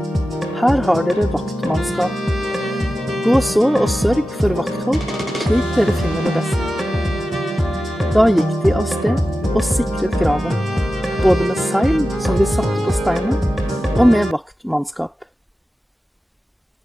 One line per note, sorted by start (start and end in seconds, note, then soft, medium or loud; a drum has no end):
0.00 0.29 D#3 medium
0.00 0.91 D#3 medium
0.00 0.91 G3 medium
0.00 0.30 D#4 medium
0.00 0.91 D#4 medium
0.00 0.31 F4 medium
0.00 0.91 F4 medium
0.00 0.32 G4 medium
0.00 0.32 A#4 medium
0.00 0.85 D5 medium
0.00 0.97 F5 medium
0.00 shaker medium
0.15 kick loud
0.15 shaker medium
0.29 0.71 D#3 medium
0.29 0.71 D#4 medium
0.29 0.71 F4 medium
0.29 0.72 G4 medium
0.29 0.72 A#4 loud
0.29 shaker medium
0.42 cross-stick loud
0.42 high conga medium
0.42 shaker medium
0.68 kick medium
0.68 high conga soft
0.68 low conga medium
0.68 shaker medium
0.82 0.94 D#3 medium
0.82 0.93 D#4 medium
0.82 0.95 F4 medium
0.82 0.94 G4 medium
0.82 0.96 D5 medium
0.82 shaker medium
0.93 5.42 C3 medium
0.93 1.47 G#3 loud
0.93 5.42 G#3 medium
0.93 5.42 A#3 medium
0.93 1.48 D#4 medium
0.93 5.42 G4 medium
0.93 1.48 G4 medium
0.93 1.48 A#4 medium
0.93 1.49 C5 loud
0.93 high conga medium
0.93 low conga medium
0.93 shaker medium
1.10 cross-stick loud
1.10 shaker medium
1.21 kick loud
1.21 low conga medium
1.21 shaker medium
1.37 high conga medium
1.37 shaker medium
1.48 shaker medium
1.62 1.94 G#3 medium
1.62 1.94 D#4 medium
1.62 1.94 G4 medium
1.62 1.95 A#4 medium
1.62 1.95 C5 medium
1.62 cross-stick medium
1.62 high conga medium
1.62 shaker medium
1.74 2.04 F4 loud
1.74 kick medium
1.74 shaker medium
1.89 high conga medium
1.89 shaker soft
2.00 2.33 G#3 medium
2.00 2.33 D#4 medium
2.00 2.34 G4 medium
2.00 3.07 G4 loud
2.00 2.34 A#4 medium
2.00 2.34 D#5 medium
2.00 high conga medium
2.00 shaker medium
2.16 shaker medium
2.28 kick loud
2.28 shaker medium
2.42 2.83 G#3 medium
2.42 2.83 D#4 medium
2.42 2.84 G4 medium
2.42 2.84 A#4 medium
2.42 2.49 C5 medium
2.42 shaker medium
2.51 2.88 D5 medium
2.51 cross-stick loud
2.51 high conga medium
2.51 shaker medium
2.80 kick medium
2.80 high conga soft
2.80 low conga medium
2.80 shaker medium
2.95 3.26 G#3 medium
2.95 3.27 D#4 medium
2.95 3.27 G4 medium
2.95 3.28 A#4 medium
2.95 3.28 C5 medium
2.95 shaker medium
3.07 3.57 G4 loud
3.07 high conga medium
3.07 low conga medium
3.07 shaker medium
3.22 shaker medium
3.32 3.66 G#3 medium
3.32 3.66 D#4 medium
3.32 3.67 G4 medium
3.32 3.67 A#4 medium
3.32 3.67 D5 medium
3.32 kick loud
3.32 low conga medium
3.32 shaker medium
3.49 high conga medium
3.49 shaker medium
3.60 4.36 D#4 medium
3.60 shaker medium
3.74 4.06 G#3 medium
3.74 4.06 D#4 medium
3.74 4.07 G4 medium
3.74 4.07 A#4 medium
3.74 4.07 C5 medium
3.74 cross-stick medium
3.74 high conga medium
3.74 shaker medium
3.86 kick medium
3.86 shaker medium
4.02 kick medium
4.02 high conga medium
4.02 shaker soft
4.12 4.45 G#3 medium
4.12 4.46 D#4 medium
4.12 4.46 G4 medium
4.12 4.47 A#4 medium
4.12 4.47 C5 medium
4.12 high conga medium
4.12 shaker medium
4.29 shaker medium
4.40 kick loud
4.40 low conga medium
4.40 shaker medium
4.54 4.95 G#3 medium
4.54 4.96 D#4 medium
4.54 4.96 G4 medium
4.54 4.97 A#4 medium
4.54 4.97 D5 loud
4.54 shaker medium
4.66 cross-stick loud
4.66 high conga medium
4.66 shaker medium
4.82 shaker medium
4.93 kick medium
4.93 snare medium
4.93 high conga soft
4.93 low conga medium
4.93 shaker medium
5.01 snare medium
5.07 5.39 G#3 medium
5.07 5.39 D#4 medium
5.07 5.40 G4 medium
5.07 5.40 A#4 medium
5.07 5.40 D#5 loud
5.07 snare medium
5.07 shaker medium
5.14 snare medium
5.19 snare medium
5.19 high conga medium
5.19 low conga medium
5.19 shaker medium
5.27 snare medium
5.35 snare loud
5.35 shaker medium
5.41 snare medium
5.45 5.82 D#2 loud
5.45 5.78 D#3 medium
5.45 9.40 D#3 medium
5.45 9.40 G3 medium
5.45 5.79 D#4 medium
5.45 9.40 F4 medium
5.45 5.84 F4 loud
5.45 5.79 F4 medium
5.45 5.96 F4 loud
5.45 5.84 G4 medium
5.45 5.79 G4 medium
5.45 9.40 D5 medium
5.45 5.84 D5 loud
5.45 5.80 D5 medium
5.45 kick loud
5.45 downlifter medium
5.45 low conga medium
5.45 shaker medium
5.62 high conga medium
5.62 shaker medium
5.73 shaker medium
5.87 6.20 D#2 loud
5.87 6.18 D#3 medium
5.87 6.19 D#4 medium
5.87 5.95 F4 medium
5.87 6.19 F4 medium
5.87 5.96 G4 medium
5.87 6.19 G4 medium
5.87 5.96 D5 medium
5.87 6.20 D5 medium
5.87 cross-stick medium
5.87 high conga medium
5.87 shaker medium
5.99 6.54 G4 loud
5.99 kick medium
5.99 shaker medium
6.14 high conga medium
6.14 shaker soft
6.25 6.47 D#3 medium
6.25 6.54 D#3 loud
6.25 6.48 D#4 medium
6.25 6.36 F4 medium
6.25 6.48 F4 medium
6.25 6.36 G4 medium
6.25 6.48 G4 medium
6.25 6.36 D5 medium
6.25 6.49 D5 medium
6.25 high conga medium
6.25 shaker loud
6.41 shaker medium
6.51 6.88 D#2 loud
6.51 6.84 D#3 medium
6.51 6.85 D#4 medium
6.51 6.90 F4 medium
6.51 6.85 F4 medium
6.51 6.91 G4 medium
6.51 6.85 G4 medium
6.51 6.81 A#4 loud
6.51 6.91 D5 loud
6.51 6.86 D5 medium
6.51 kick loud
6.51 shaker medium
6.68 shaker medium
6.79 7.32 G4 loud
6.79 cross-stick loud
6.79 high conga medium
6.79 shaker medium
6.93 7.04 D2 medium
6.93 7.25 D#3 medium
6.93 7.25 D#4 medium
6.93 7.29 F4 medium
6.93 7.25 F4 medium
6.93 7.29 G4 medium
6.93 7.26 G4 medium
6.93 7.29 D5 medium
6.93 7.26 D5 medium
7.05 kick loud
7.05 high conga medium
7.05 low conga medium
7.05 shaker medium
7.20 shaker medium
7.30 7.53 D#3 medium
7.30 7.54 D#4 medium
7.30 7.57 F4 medium
7.30 7.54 F4 medium
7.30 7.57 G4 medium
7.30 7.61 G4 medium
7.30 7.54 G4 medium
7.30 7.57 D5 medium
7.30 7.55 D5 medium
7.30 high conga medium
7.30 low conga medium
7.30 shaker medium
7.47 shaker medium
7.57 7.95 D#2 loud
7.57 7.90 D#3 medium
7.57 7.91 D#4 medium
7.57 7.96 F4 loud
7.57 7.91 F4 medium
7.57 8.38 F4 medium
7.57 7.97 G4 medium
7.57 7.92 G4 medium
7.57 7.97 D5 loud
7.57 7.92 D5 medium
7.57 kick loud
7.57 low conga medium
7.57 shaker medium
7.74 high conga medium
7.74 shaker medium
7.85 shaker medium
7.99 8.33 D#2 loud
7.99 8.31 D#3 medium
7.99 8.31 D#4 medium
7.99 8.08 F4 medium
7.99 8.31 F4 medium
7.99 8.08 G4 medium
7.99 8.32 G4 medium
7.99 8.08 D5 medium
7.99 8.32 D5 medium
7.99 cross-stick medium
7.99 high conga medium
7.99 shaker medium
8.11 kick medium
8.11 shaker medium
8.26 high conga medium
8.26 shaker soft
8.37 8.60 D#3 medium
8.37 8.61 D#3 loud
8.37 8.60 D#4 medium
8.37 8.48 F4 medium
8.37 8.60 F4 medium
8.37 8.49 G4 medium
8.37 8.61 G4 medium
8.37 8.49 D5 medium
8.37 8.61 D5 loud
8.37 high conga medium
8.37 shaker medium
8.53 shaker medium
8.63 9.01 D#2 loud
8.63 8.97 D#3 medium
8.63 8.97 D#4 medium
8.63 9.03 F4 loud
8.63 8.97 F4 medium
8.63 9.03 G4 medium
8.63 8.98 G4 medium
8.63 9.03 D5 loud
8.63 8.98 D5 loud
8.63 kick loud
8.63 shaker medium
8.80 shaker medium
8.91 cross-stick loud
8.91 high conga medium
8.91 shaker medium
9.05 9.16 F2 medium
9.05 9.37 D#3 medium
9.05 9.37 D#4 medium
9.05 9.14 F4 medium
9.05 9.38 F4 medium
9.05 9.14 G4 medium
9.05 9.38 G4 medium
9.05 9.14 D5 medium
9.05 9.38 D5 loud
9.17 9.41 D#2 medium
9.17 kick medium
9.17 high conga medium
9.17 low conga medium
9.17 shaker medium
9.33 shaker medium
9.43 9.57 G#1 loud
9.43 13.92 C3 medium
9.43 9.97 G#3 loud
9.43 13.92 G#3 medium
9.43 11.55 A#3 medium
9.43 9.97 D#4 loud
9.43 9.55 G4 medium
9.43 9.97 G4 medium
9.43 9.55 A#4 medium
9.43 9.98 A#4 medium
9.43 9.55 C5 medium
9.43 9.98 C5 loud
9.43 13.92 G5 loud
9.43 high conga medium
9.43 low conga medium
9.43 shaker medium
9.59 9.69 G#1 medium
9.59 cross-stick loud
9.59 shaker medium
9.71 10.07 G#1 loud
9.71 10.09 G4 loud
9.71 10.09 A#4 medium
9.71 10.09 C5 loud
9.71 kick loud
9.71 low conga medium
9.71 shaker medium
9.86 high conga medium
9.86 shaker medium
9.98 shaker medium
10.12 10.45 G#1 loud
10.12 10.43 G#3 medium
10.12 10.44 D#4 medium
10.12 10.20 G4 medium
10.12 10.44 G4 medium
10.12 10.20 A#4 medium
10.12 10.44 A#4 medium
10.12 10.21 C5 medium
10.12 10.45 D#5 medium
10.12 cross-stick medium
10.12 high conga medium
10.12 shaker medium
10.24 10.53 D#4 medium
10.24 kick medium
10.24 shaker medium
10.39 high conga medium
10.39 shaker soft
10.49 10.73 G#2 medium
10.49 10.72 G#3 medium
10.49 10.72 D#4 medium
10.49 10.61 G4 medium
10.49 10.73 G4 medium
10.49 11.04 G4 loud
10.49 10.61 A#4 medium
10.49 10.73 A#4 medium
10.49 10.61 C5 medium
10.49 10.73 C5 medium
10.49 high conga medium
10.49 shaker medium
10.66 shaker medium
10.76 11.13 G#1 loud
10.76 11.09 G#3 medium
10.76 11.10 D#4 medium
10.76 11.15 G4 medium
10.76 11.10 G4 medium
10.76 11.15 A#4 medium
10.76 11.10 A#4 medium
10.76 11.15 C5 loud
10.76 11.11 D#5 medium
10.76 kick loud
10.76 shaker medium
10.93 shaker medium
11.03 11.59 G4 loud
11.03 cross-stick loud
11.03 high conga medium
11.03 shaker medium
11.18 11.29 G1 loud
11.18 11.49 G#3 medium
11.18 11.50 D#4 medium
11.18 11.54 G4 medium
11.18 11.50 G4 medium
11.18 11.54 A#4 medium
11.18 11.51 A#4 medium
11.18 11.54 C5 medium
11.18 11.51 C5 medium
11.30 kick loud
11.30 high conga medium
11.30 low conga medium
11.30 shaker medium
11.45 shaker medium
11.55 11.78 G#3 medium
11.55 13.93 C4 medium
11.55 11.79 D#4 medium
11.55 11.83 F4 loud
11.55 11.81 G4 medium
11.55 11.79 G4 medium
11.55 11.81 A#4 medium
11.55 11.79 A#4 medium
11.55 11.82 C5 medium
11.55 11.80 D#5 medium
11.55 high conga medium
11.55 low conga medium
11.55 shaker medium
11.72 shaker medium
11.82 12.19 G#1 loud
11.82 12.15 G#3 medium
11.82 12.16 D#4 medium
11.82 12.21 G4 loud
11.82 12.16 G4 medium
11.82 11.96 G4 loud
11.82 12.21 A#4 medium
11.82 12.16 A#4 medium
11.82 12.22 C5 loud
11.82 12.17 D#5 medium
11.82 kick loud
11.82 low conga medium
11.82 shaker medium
11.99 high conga medium
11.99 shaker medium
12.10 13.65 G#4 loud
12.10 shaker medium
12.24 12.58 G#1 loud
12.24 12.56 G#3 medium
12.24 12.56 D#4 medium
12.24 12.33 G4 medium
12.24 12.33 A#4 medium
12.24 12.57 A#4 medium
12.24 12.33 C5 medium
12.24 12.57 D5 medium
12.24 12.56 G5 medium
12.24 cross-stick medium
12.24 high conga medium
12.24 shaker medium
12.36 kick medium
12.36 shaker medium
12.51 kick medium
12.51 high conga medium
12.51 shaker soft
12.62 12.86 G#2 loud
12.62 12.84 G#3 medium
12.62 12.85 D#4 medium
12.62 12.73 G4 medium
12.62 12.85 G4 medium
12.62 12.73 A#4 medium
12.62 12.85 A#4 medium
12.62 12.73 C5 medium
12.62 12.86 C5 medium
12.62 high conga medium
12.62 shaker loud
12.78 shaker medium
12.88 13.26 G#1 loud
12.88 13.21 G#3 medium
12.88 13.22 D#4 medium
12.88 13.28 A#4 medium
12.88 13.23 A#4 medium
12.88 13.28 C5 loud
12.88 13.23 D5 loud
12.88 13.28 G5 medium
12.88 13.22 G5 medium
12.88 kick loud
12.88 shaker medium
13.05 shaker medium
13.16 cross-stick loud
13.16 high conga medium
13.16 shaker medium
13.30 13.41 A#1 loud
13.30 13.62 G#3 medium
13.30 13.62 D#4 medium
13.30 13.39 G4 medium
13.30 13.39 A#4 medium
13.30 13.63 A#4 medium
13.30 13.39 C5 medium
13.30 13.63 D#5 loud
13.30 13.62 G5 medium
13.30 shaker medium
13.42 13.56 G#1 loud
13.42 kick loud
13.42 high conga medium
13.42 low conga medium
13.42 shaker medium
13.58 13.68 G1 loud
13.58 cross-stick loud
13.58 shaker medium
13.68 13.90 G#3 loud
13.68 13.91 D#4 medium
13.68 13.79 G4 medium
13.68 13.91 G4 medium
13.68 13.80 A#4 medium
13.68 13.92 A#4 medium
13.68 13.80 C5 medium
13.68 13.92 D5 loud
13.68 open hi-hat medium
13.68 high conga medium
13.68 low conga medium
13.68 shaker medium
13.84 13.97 G1 medium
13.84 cross-stick loud
13.84 shaker medium
13.94 14.31 D#2 loud
13.94 14.28 D#3 medium
13.94 14.31 D#3 medium
13.94 14.31 G3 medium
13.94 14.28 D#4 medium
13.94 14.31 F4 loud
13.94 14.28 F4 medium
13.94 14.31 F4 medium
13.94 14.31 G4 medium
13.94 14.29 G4 medium
13.94 14.31 D5 medium
13.94 14.31 D5 loud
13.94 14.29 D5 medium
13.94 kick loud
13.94 low conga medium
13.94 shaker medium
14.11 high conga medium
14.11 shaker medium
14.22 shaker medium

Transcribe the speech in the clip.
Her har dere vaktmannskap. Gå så og sørg for vakthold, slik dere finner det best. Da gikk de av sted og sikret graven både med seil som de satte på steinen, og med vaktmannskap.